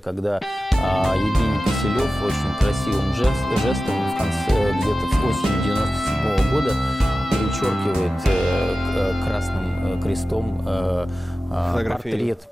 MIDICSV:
0, 0, Header, 1, 5, 480
1, 0, Start_track
1, 0, Key_signature, -1, "major"
1, 0, Tempo, 628931
1, 547, Time_signature, 6, 3, 24, 8
1, 9139, End_track
2, 0, Start_track
2, 0, Title_t, "Lead electric guitar"
2, 0, Program_c, 0, 29
2, 323, Note_on_c, 0, 67, 69
2, 539, Note_off_c, 0, 67, 0
2, 565, Note_on_c, 0, 69, 76
2, 803, Note_off_c, 0, 69, 0
2, 807, Note_on_c, 0, 72, 82
2, 1045, Note_off_c, 0, 72, 0
2, 1065, Note_on_c, 0, 72, 76
2, 1294, Note_off_c, 0, 72, 0
2, 1302, Note_on_c, 0, 76, 84
2, 1522, Note_off_c, 0, 76, 0
2, 1525, Note_on_c, 0, 74, 81
2, 1757, Note_off_c, 0, 74, 0
2, 1767, Note_on_c, 0, 74, 75
2, 2448, Note_off_c, 0, 74, 0
2, 2498, Note_on_c, 0, 72, 82
2, 2708, Note_off_c, 0, 72, 0
2, 2737, Note_on_c, 0, 67, 76
2, 3173, Note_off_c, 0, 67, 0
2, 3231, Note_on_c, 0, 67, 67
2, 3435, Note_off_c, 0, 67, 0
2, 3450, Note_on_c, 0, 69, 76
2, 3684, Note_off_c, 0, 69, 0
2, 3687, Note_on_c, 0, 72, 83
2, 3901, Note_off_c, 0, 72, 0
2, 3911, Note_on_c, 0, 72, 79
2, 4157, Note_off_c, 0, 72, 0
2, 4159, Note_on_c, 0, 76, 89
2, 4873, Note_off_c, 0, 76, 0
2, 4882, Note_on_c, 0, 76, 73
2, 6044, Note_off_c, 0, 76, 0
2, 6308, Note_on_c, 0, 77, 70
2, 9139, Note_off_c, 0, 77, 0
2, 9139, End_track
3, 0, Start_track
3, 0, Title_t, "Clean electric guitar"
3, 0, Program_c, 1, 27
3, 551, Note_on_c, 1, 41, 56
3, 1029, Note_on_c, 1, 53, 57
3, 1265, Note_on_c, 1, 60, 63
3, 1501, Note_on_c, 1, 57, 54
3, 1741, Note_off_c, 1, 60, 0
3, 1744, Note_on_c, 1, 60, 54
3, 1751, Note_off_c, 1, 41, 0
3, 1983, Note_on_c, 1, 48, 53
3, 1985, Note_off_c, 1, 57, 0
3, 1989, Note_off_c, 1, 53, 0
3, 2468, Note_on_c, 1, 52, 56
3, 2702, Note_off_c, 1, 60, 0
3, 2705, Note_on_c, 1, 60, 64
3, 2949, Note_on_c, 1, 55, 56
3, 3176, Note_off_c, 1, 60, 0
3, 3179, Note_on_c, 1, 60, 60
3, 3186, Note_off_c, 1, 48, 0
3, 3425, Note_on_c, 1, 41, 58
3, 3428, Note_off_c, 1, 52, 0
3, 3429, Note_off_c, 1, 55, 0
3, 3912, Note_on_c, 1, 53, 59
3, 4149, Note_off_c, 1, 60, 0
3, 4152, Note_on_c, 1, 60, 62
3, 4398, Note_on_c, 1, 57, 52
3, 4624, Note_off_c, 1, 60, 0
3, 4626, Note_off_c, 1, 41, 0
3, 4627, Note_on_c, 1, 60, 53
3, 4869, Note_off_c, 1, 53, 0
3, 4873, Note_off_c, 1, 57, 0
3, 4873, Note_on_c, 1, 48, 59
3, 5345, Note_on_c, 1, 52, 58
3, 5582, Note_off_c, 1, 60, 0
3, 5585, Note_on_c, 1, 60, 59
3, 5819, Note_on_c, 1, 55, 51
3, 6054, Note_off_c, 1, 60, 0
3, 6063, Note_on_c, 1, 60, 60
3, 6069, Note_off_c, 1, 48, 0
3, 6284, Note_on_c, 1, 41, 67
3, 6295, Note_off_c, 1, 52, 0
3, 6295, Note_on_c, 1, 48, 74
3, 6298, Note_on_c, 1, 53, 74
3, 6302, Note_off_c, 1, 60, 0
3, 6303, Note_off_c, 1, 55, 0
3, 6307, Note_on_c, 1, 57, 83
3, 6311, Note_on_c, 1, 60, 80
3, 6319, Note_on_c, 1, 65, 77
3, 9139, Note_off_c, 1, 41, 0
3, 9139, Note_off_c, 1, 48, 0
3, 9139, Note_off_c, 1, 53, 0
3, 9139, Note_off_c, 1, 57, 0
3, 9139, Note_off_c, 1, 60, 0
3, 9139, Note_off_c, 1, 65, 0
3, 9139, End_track
4, 0, Start_track
4, 0, Title_t, "Picked electric bass"
4, 0, Program_c, 2, 34
4, 548, Note_on_c, 2, 29, 74
4, 706, Note_off_c, 2, 29, 0
4, 788, Note_on_c, 2, 29, 77
4, 946, Note_off_c, 2, 29, 0
4, 1033, Note_on_c, 2, 38, 73
4, 1190, Note_off_c, 2, 38, 0
4, 1274, Note_on_c, 2, 36, 70
4, 1431, Note_off_c, 2, 36, 0
4, 1510, Note_on_c, 2, 29, 75
4, 1668, Note_off_c, 2, 29, 0
4, 1752, Note_on_c, 2, 38, 78
4, 1909, Note_off_c, 2, 38, 0
4, 1989, Note_on_c, 2, 36, 74
4, 2148, Note_off_c, 2, 36, 0
4, 2229, Note_on_c, 2, 36, 80
4, 2388, Note_off_c, 2, 36, 0
4, 2472, Note_on_c, 2, 36, 74
4, 2629, Note_off_c, 2, 36, 0
4, 2721, Note_on_c, 2, 36, 73
4, 2875, Note_off_c, 2, 36, 0
4, 2959, Note_on_c, 2, 43, 73
4, 3114, Note_off_c, 2, 43, 0
4, 3203, Note_on_c, 2, 40, 81
4, 3357, Note_off_c, 2, 40, 0
4, 3434, Note_on_c, 2, 29, 77
4, 3591, Note_off_c, 2, 29, 0
4, 3683, Note_on_c, 2, 29, 78
4, 3836, Note_off_c, 2, 29, 0
4, 3915, Note_on_c, 2, 38, 73
4, 4071, Note_off_c, 2, 38, 0
4, 4160, Note_on_c, 2, 36, 71
4, 4314, Note_off_c, 2, 36, 0
4, 4396, Note_on_c, 2, 29, 77
4, 4552, Note_off_c, 2, 29, 0
4, 4630, Note_on_c, 2, 38, 78
4, 4788, Note_off_c, 2, 38, 0
4, 4873, Note_on_c, 2, 36, 71
4, 5030, Note_off_c, 2, 36, 0
4, 5114, Note_on_c, 2, 36, 76
4, 5270, Note_off_c, 2, 36, 0
4, 5346, Note_on_c, 2, 36, 77
4, 5505, Note_off_c, 2, 36, 0
4, 5591, Note_on_c, 2, 36, 71
4, 5748, Note_off_c, 2, 36, 0
4, 5828, Note_on_c, 2, 43, 82
4, 5986, Note_off_c, 2, 43, 0
4, 6069, Note_on_c, 2, 40, 75
4, 6226, Note_off_c, 2, 40, 0
4, 6306, Note_on_c, 2, 29, 77
4, 9139, Note_off_c, 2, 29, 0
4, 9139, End_track
5, 0, Start_track
5, 0, Title_t, "Drums"
5, 547, Note_on_c, 9, 42, 74
5, 548, Note_on_c, 9, 36, 98
5, 624, Note_off_c, 9, 42, 0
5, 625, Note_off_c, 9, 36, 0
5, 790, Note_on_c, 9, 42, 50
5, 866, Note_off_c, 9, 42, 0
5, 1029, Note_on_c, 9, 36, 64
5, 1030, Note_on_c, 9, 42, 53
5, 1105, Note_off_c, 9, 36, 0
5, 1106, Note_off_c, 9, 42, 0
5, 1269, Note_on_c, 9, 42, 71
5, 1270, Note_on_c, 9, 38, 100
5, 1345, Note_off_c, 9, 42, 0
5, 1346, Note_off_c, 9, 38, 0
5, 1514, Note_on_c, 9, 42, 54
5, 1590, Note_off_c, 9, 42, 0
5, 1750, Note_on_c, 9, 42, 60
5, 1826, Note_off_c, 9, 42, 0
5, 1991, Note_on_c, 9, 42, 77
5, 1992, Note_on_c, 9, 36, 86
5, 2067, Note_off_c, 9, 42, 0
5, 2068, Note_off_c, 9, 36, 0
5, 2229, Note_on_c, 9, 42, 54
5, 2305, Note_off_c, 9, 42, 0
5, 2471, Note_on_c, 9, 42, 54
5, 2473, Note_on_c, 9, 36, 69
5, 2548, Note_off_c, 9, 42, 0
5, 2549, Note_off_c, 9, 36, 0
5, 2718, Note_on_c, 9, 42, 77
5, 2719, Note_on_c, 9, 38, 90
5, 2794, Note_off_c, 9, 42, 0
5, 2796, Note_off_c, 9, 38, 0
5, 2956, Note_on_c, 9, 42, 49
5, 3032, Note_off_c, 9, 42, 0
5, 3196, Note_on_c, 9, 42, 53
5, 3272, Note_off_c, 9, 42, 0
5, 3427, Note_on_c, 9, 42, 69
5, 3432, Note_on_c, 9, 36, 89
5, 3504, Note_off_c, 9, 42, 0
5, 3508, Note_off_c, 9, 36, 0
5, 3668, Note_on_c, 9, 42, 51
5, 3744, Note_off_c, 9, 42, 0
5, 3911, Note_on_c, 9, 36, 69
5, 3911, Note_on_c, 9, 42, 54
5, 3987, Note_off_c, 9, 36, 0
5, 3988, Note_off_c, 9, 42, 0
5, 4150, Note_on_c, 9, 42, 71
5, 4151, Note_on_c, 9, 38, 96
5, 4226, Note_off_c, 9, 42, 0
5, 4228, Note_off_c, 9, 38, 0
5, 4390, Note_on_c, 9, 42, 54
5, 4467, Note_off_c, 9, 42, 0
5, 4629, Note_on_c, 9, 42, 51
5, 4705, Note_off_c, 9, 42, 0
5, 4869, Note_on_c, 9, 36, 95
5, 4871, Note_on_c, 9, 42, 72
5, 4945, Note_off_c, 9, 36, 0
5, 4947, Note_off_c, 9, 42, 0
5, 5103, Note_on_c, 9, 42, 51
5, 5180, Note_off_c, 9, 42, 0
5, 5345, Note_on_c, 9, 36, 68
5, 5346, Note_on_c, 9, 42, 59
5, 5421, Note_off_c, 9, 36, 0
5, 5422, Note_off_c, 9, 42, 0
5, 5582, Note_on_c, 9, 42, 73
5, 5583, Note_on_c, 9, 38, 88
5, 5658, Note_off_c, 9, 42, 0
5, 5660, Note_off_c, 9, 38, 0
5, 5826, Note_on_c, 9, 42, 54
5, 5902, Note_off_c, 9, 42, 0
5, 6062, Note_on_c, 9, 42, 58
5, 6138, Note_off_c, 9, 42, 0
5, 6301, Note_on_c, 9, 49, 75
5, 6304, Note_on_c, 9, 36, 86
5, 6377, Note_off_c, 9, 49, 0
5, 6380, Note_off_c, 9, 36, 0
5, 9139, End_track
0, 0, End_of_file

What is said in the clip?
когда э, Евгений Киселев очень красивым жест, жестом в конце, э, где-то осенью 97 -го года перечеркивает красным крестом а, портрет,